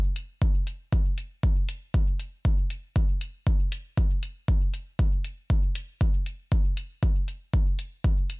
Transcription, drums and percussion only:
0.16 closed hi-hat
0.42 kick
0.67 closed hi-hat
0.93 kick
1.18 closed hi-hat
1.43 kick
1.69 closed hi-hat
1.94 kick
2.20 closed hi-hat
2.45 kick
2.70 closed hi-hat
2.96 kick
3.21 closed hi-hat
3.47 kick
3.72 closed hi-hat
3.97 kick
4.23 closed hi-hat
4.48 kick
4.74 closed hi-hat
4.99 kick
5.25 closed hi-hat
5.50 kick
5.75 closed hi-hat
6.01 kick
6.26 closed hi-hat
6.52 kick
6.77 closed hi-hat
7.03 kick
7.28 closed hi-hat
7.54 kick
7.79 closed hi-hat
8.04 kick
8.30 closed hi-hat

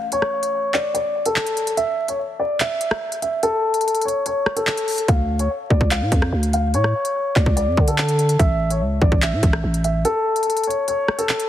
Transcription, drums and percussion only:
0.12 closed hi-hat
0.22 cross-stick
0.43 closed hi-hat
0.74 clap
0.95 closed hi-hat
1.26 closed hi-hat
1.36 clap
1.47 closed hi-hat
1.57 closed hi-hat
1.67 closed hi-hat
1.77 closed hi-hat
2.08 closed hi-hat
2.60 clap, closed hi-hat
2.81 closed hi-hat
2.91 cross-stick
3.12 closed hi-hat
3.22 closed hi-hat
3.43 closed hi-hat
3.74 closed hi-hat
3.81 closed hi-hat
3.88 closed hi-hat
3.95 closed hi-hat
4.01 closed hi-hat
4.08 closed hi-hat
4.26 closed hi-hat
4.46 cross-stick
4.57 closed hi-hat
4.67 clap
4.77 closed hi-hat
4.88 open hi-hat
4.98 closed hi-hat
5.08 kick, closed hi-hat
5.39 closed hi-hat
5.70 kick
5.81 kick
5.91 clap, closed hi-hat
6.12 kick, closed hi-hat
6.22 cross-stick
6.43 closed hi-hat
6.53 closed hi-hat
6.74 closed hi-hat
6.84 cross-stick
7.05 closed hi-hat
7.36 kick, clap
7.46 kick
7.57 closed hi-hat
7.77 kick
7.88 closed hi-hat
7.98 clap
8.09 closed hi-hat
8.19 closed hi-hat
8.29 closed hi-hat
8.39 kick, closed hi-hat
8.70 closed hi-hat
9.01 kick
9.12 kick
9.22 clap, closed hi-hat
9.43 kick, closed hi-hat
9.53 cross-stick
9.74 closed hi-hat
9.84 closed hi-hat
10.05 closed hi-hat
10.36 closed hi-hat
10.43 closed hi-hat
10.50 closed hi-hat
10.57 closed hi-hat
10.63 closed hi-hat
10.70 closed hi-hat
10.88 closed hi-hat
11.08 cross-stick
11.19 closed hi-hat
11.29 clap
11.40 closed hi-hat

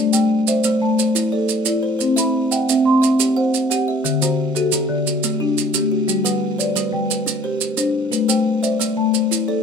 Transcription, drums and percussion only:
0.13 maracas
0.47 maracas
0.64 maracas
0.99 maracas
1.16 maracas
1.49 maracas
1.65 maracas
2.00 maracas
2.17 maracas
2.52 maracas
2.69 maracas
3.03 maracas
3.20 maracas
3.54 maracas
3.71 maracas
4.05 maracas
4.22 maracas
4.56 maracas
4.72 maracas
5.07 maracas
5.23 maracas
5.58 maracas
5.74 maracas
6.09 maracas
6.26 maracas
6.60 maracas
6.76 maracas
7.11 maracas
7.27 maracas
7.61 maracas
7.77 maracas
8.13 maracas
8.29 maracas
8.64 maracas
8.81 maracas
9.14 maracas
9.32 maracas

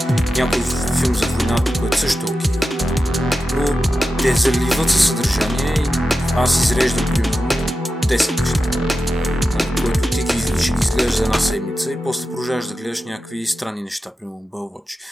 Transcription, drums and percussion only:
0.00 closed hi-hat, shaker
0.09 closed hi-hat, mid tom
0.18 kick, closed hi-hat
0.27 closed hi-hat, shaker
0.35 closed hi-hat, shaker
0.53 snare, closed hi-hat
0.61 closed hi-hat
0.70 closed hi-hat, shaker
0.88 closed hi-hat
1.05 kick, closed hi-hat, shaker
1.14 shaker
1.22 snare, closed hi-hat
1.40 snare, closed hi-hat, shaker
1.49 closed hi-hat
1.57 kick, closed hi-hat
1.66 snare, closed hi-hat, shaker
1.75 kick, closed hi-hat, shaker
1.92 snare, closed hi-hat
2.01 closed hi-hat
2.10 snare, closed hi-hat, shaker
2.27 closed hi-hat
2.45 kick, closed hi-hat, shaker
2.53 shaker
2.62 snare, closed hi-hat
2.71 snare
2.79 closed hi-hat, shaker
2.88 closed hi-hat
2.97 kick, closed hi-hat
3.06 closed hi-hat, shaker
3.14 closed hi-hat, shaker
3.32 snare, closed hi-hat
3.40 closed hi-hat
3.49 closed hi-hat, shaker
3.67 closed hi-hat
3.84 kick, closed hi-hat, shaker
3.93 shaker
4.02 snare, closed hi-hat
4.19 snare, closed hi-hat, shaker
4.28 closed hi-hat
4.36 kick, closed hi-hat
4.45 snare, closed hi-hat, shaker
4.54 kick, closed hi-hat, shaker
4.71 snare, closed hi-hat
4.80 closed hi-hat
4.89 snare, closed hi-hat, shaker
5.06 closed hi-hat
5.24 kick, closed hi-hat, shaker
5.32 shaker
5.41 snare, closed hi-hat
5.50 snare, closed hi-hat
5.59 closed hi-hat, shaker
5.67 closed hi-hat
5.76 kick, closed hi-hat
5.85 closed hi-hat, shaker
5.93 closed hi-hat, shaker
6.11 snare, closed hi-hat
6.20 closed hi-hat
6.28 closed hi-hat, shaker
6.46 closed hi-hat
6.63 kick, closed hi-hat, shaker
6.72 shaker
6.81 snare, closed hi-hat
6.98 snare, closed hi-hat, shaker
7.07 closed hi-hat
7.15 kick, closed hi-hat
7.24 snare, closed hi-hat, shaker
7.33 kick, closed hi-hat, shaker
7.50 snare, closed hi-hat
7.59 closed hi-hat
7.68 snare, closed hi-hat, shaker
7.85 closed hi-hat
8.03 kick, closed hi-hat, shaker
8.11 shaker
8.20 snare, closed hi-hat
8.29 snare
8.38 closed hi-hat, shaker
8.46 closed hi-hat
8.55 kick, closed hi-hat
8.64 closed hi-hat, shaker
8.72 closed hi-hat, shaker
8.90 snare, closed hi-hat
8.99 closed hi-hat
9.07 closed hi-hat, shaker
9.25 closed hi-hat
9.42 kick, closed hi-hat, shaker
9.51 shaker
9.60 snare, closed hi-hat
9.77 snare, closed hi-hat, shaker
9.86 closed hi-hat
9.95 kick, closed hi-hat
10.03 snare, closed hi-hat, shaker
10.12 kick, closed hi-hat, shaker
10.21 shaker
10.29 snare, closed hi-hat
10.38 closed hi-hat
10.47 snare, closed hi-hat, shaker
10.64 closed hi-hat
10.82 kick, closed hi-hat, shaker
10.90 shaker
10.99 snare, closed hi-hat
11.08 snare, closed hi-hat
11.17 closed hi-hat, shaker
11.25 closed hi-hat
11.34 snare, clap

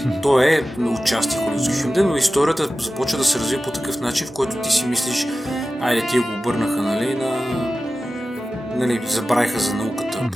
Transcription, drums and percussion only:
0.11 frame drum
0.27 frame drum
0.61 frame drum
0.96 frame drum
1.31 frame drum
1.66 frame drum
2.00 frame drum
2.35 frame drum
2.70 frame drum
3.04 frame drum
3.39 frame drum
3.56 frame drum
3.73 frame drum
4.07 frame drum
4.42 frame drum
4.60 frame drum
4.93 frame drum
5.11 frame drum
5.45 frame drum
5.63 frame drum
5.97 frame drum
6.15 frame drum
6.49 frame drum
6.67 frame drum
7.00 frame drum
7.17 frame drum
7.52 frame drum
7.69 frame drum
8.03 frame drum
8.37 frame drum
8.54 frame drum
8.71 frame drum
9.05 frame drum
9.23 frame drum
9.57 frame drum
10.09 frame drum
10.26 frame drum

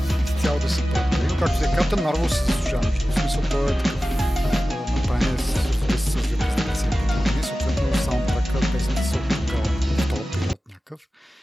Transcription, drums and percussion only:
0.10 kick, closed hi-hat, ride
0.19 snare
0.27 closed hi-hat, ride
0.36 snare
0.44 snare, closed hi-hat, ride
0.53 ride
0.61 closed hi-hat, ride
0.70 snare
0.78 snare, closed hi-hat, ride
0.95 kick, snare, closed hi-hat, ride
1.12 snare, closed hi-hat, ride
1.21 kick, snare, ride
1.29 closed hi-hat, ride
1.38 snare
1.46 kick, closed hi-hat, crash, ride
1.63 closed hi-hat, open hi-hat
1.73 high conga
1.80 snare, closed hi-hat, ride
1.97 snare, closed hi-hat, ride
2.15 closed hi-hat, ride
2.23 snare, high conga
2.32 kick, closed hi-hat, ride
2.48 snare, closed hi-hat, ride
2.58 kick
2.66 snare, closed hi-hat, ride
2.82 kick, closed hi-hat, ride
3.00 closed hi-hat, ride
3.09 snare, high conga
3.16 snare, closed hi-hat, ride
3.26 ride
3.34 closed hi-hat, ride, high conga
3.42 snare
3.51 snare, closed hi-hat, ride
3.60 ride
3.68 kick, closed hi-hat, ride
3.77 snare
3.85 snare, closed hi-hat, ride
3.94 kick, snare
4.02 closed hi-hat, ride
4.11 snare
4.19 kick, closed hi-hat, ride
4.36 closed hi-hat, open hi-hat
4.45 high conga
4.53 snare, closed hi-hat, ride
4.70 snare, closed hi-hat, ride
4.87 closed hi-hat, ride
4.96 snare, high conga
5.03 kick, closed hi-hat, ride
5.21 snare, closed hi-hat, ride
5.30 kick
5.38 snare, closed hi-hat, ride
5.47 snare, ride
5.55 kick, snare, closed hi-hat, ride
5.64 snare, ride
5.72 closed hi-hat, ride
5.81 snare, high conga
5.89 snare, closed hi-hat, ride
5.99 ride
6.06 closed hi-hat, ride, high conga
6.16 snare
6.24 snare, closed hi-hat, ride
6.33 ride
6.41 kick, closed hi-hat, ride
6.50 snare
6.58 snare, closed hi-hat, ride
6.67 kick, snare
6.75 closed hi-hat, ride
6.84 snare
6.92 kick, closed hi-hat, ride
7.09 closed hi-hat, open hi-hat
7.17 high conga
7.26 snare, closed hi-hat, ride
7.43 snare, closed hi-hat, ride
7.60 closed hi-hat, ride
7.69 snare, high conga
7.77 kick, closed hi-hat, ride
7.94 snare, closed hi-hat, ride
8.03 kick
8.11 snare, closed hi-hat, ride
8.28 kick, closed hi-hat, ride
8.45 closed hi-hat, ride
8.54 snare, high conga
8.62 snare, closed hi-hat, ride
8.72 ride
8.79 closed hi-hat, ride, high conga
8.88 snare
8.96 snare, closed hi-hat, ride
9.06 ride
9.13 kick, closed hi-hat, ride
9.22 snare
9.30 snare, closed hi-hat, ride
9.39 kick, snare
9.48 closed hi-hat, ride
9.56 snare
9.65 kick, closed hi-hat, ride
9.82 closed hi-hat, open hi-hat
9.90 high conga
9.98 snare, closed hi-hat, ride
10.16 snare, closed hi-hat, ride
10.32 closed hi-hat, ride
10.42 snare, high conga
10.49 kick, snare, closed hi-hat, ride

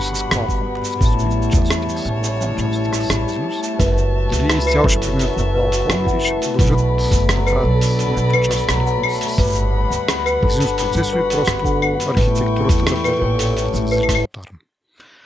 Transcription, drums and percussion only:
0.15 shaker
0.31 cross-stick, shaker
0.49 kick, shaker
0.84 shaker
1.01 kick, shaker
1.19 shaker
1.30 shaker
1.42 shaker
1.53 kick, shaker
1.70 cross-stick, shaker
1.89 shaker
2.24 shaker
2.41 shaker
2.58 shaker
2.93 cross-stick, shaker
3.10 cross-stick, shaker
3.28 shaker
3.63 shaker
3.80 kick, open hi-hat, shaker
3.98 shaker
4.32 open hi-hat, shaker
4.50 cross-stick, open hi-hat, shaker
4.67 claves, shaker
4.69 claves
4.72 claves
4.79 claves
4.81 kick, claves
5.02 open hi-hat, shaker
5.19 open hi-hat, shaker
5.38 shaker
5.72 open hi-hat, shaker
5.90 cross-stick, open hi-hat, shaker
6.07 kick, shaker
6.25 claves
6.42 open hi-hat, shaker
6.59 kick, open hi-hat, shaker
6.78 shaker
7.11 kick, open hi-hat, shaker
7.29 cross-stick, open hi-hat, shaker
7.47 claves, shaker
7.81 open hi-hat, shaker
7.99 open hi-hat, shaker
8.17 shaker
8.33 claves
8.51 cross-stick, open hi-hat, shaker
8.69 cross-stick, open hi-hat, shaker
8.87 shaker
9.03 claves
9.21 open hi-hat, shaker
9.38 kick, open hi-hat, shaker
9.42 shaker
9.44 shaker
9.47 shaker
9.50 shaker
9.52 shaker
9.55 shaker
9.57 shaker
9.92 shaker
10.08 cross-stick, open hi-hat, shaker
10.26 claves, shaker
10.43 kick
10.60 open hi-hat, shaker
10.78 open hi-hat, shaker
10.96 shaker
11.30 open hi-hat, shaker
11.47 cross-stick, open hi-hat, shaker
11.65 kick, shaker
11.82 claves
12.00 open hi-hat, shaker
12.17 kick, open hi-hat
12.35 shaker
12.69 kick, open hi-hat, shaker
12.87 cross-stick, open hi-hat, shaker
12.91 open hi-hat
12.96 open hi-hat
13.00 open hi-hat
13.04 open hi-hat, claves, shaker
13.09 open hi-hat
13.13 open hi-hat
13.17 open hi-hat
13.39 open hi-hat, shaker
13.57 open hi-hat, shaker
13.75 shaker
13.91 claves
14.03 claves
14.09 kick, cross-stick, open hi-hat, shaker
14.15 claves

